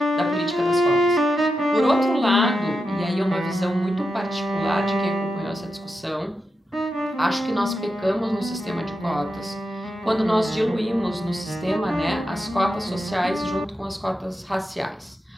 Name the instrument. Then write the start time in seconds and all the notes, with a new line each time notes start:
cello
Already playing: D4
0.32 D#4
0.53 F4
1.17 D4
1.37 D#4
1.58 D4
1.79 C4
2.21 A#3
2.43 G#3
2.87 G3
3.08 F#3
3.31 E3
3.52 F#3
3.98 G3
6.73 D#4
6.95 D4
7.16 C4
7.56 A#3
7.77 G#3
8.21 G3
8.40 B3
8.62 G#3
8.81 G3
9.02 F3
9.21 G3
9.84 G#3
10.03 G3
10.24 F3
10.46 D#3
10.66 F3
10.85 G3
11.27 F3
11.48 D#3
11.67 D#4
11.88 D4
12.07 C4
12.28 G#3
12.47 A#3
12.68 G#3
12.87 F3
13.08 G3
13.25 D4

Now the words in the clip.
da política das cotas. Por outro lado, e aí é uma visão muito particular de quem acompanhou essa discussão, acho que nós pecamos no sistema de cotas quando nós diluímos no sistema né, as cotas sociais junto com as cotas raciais.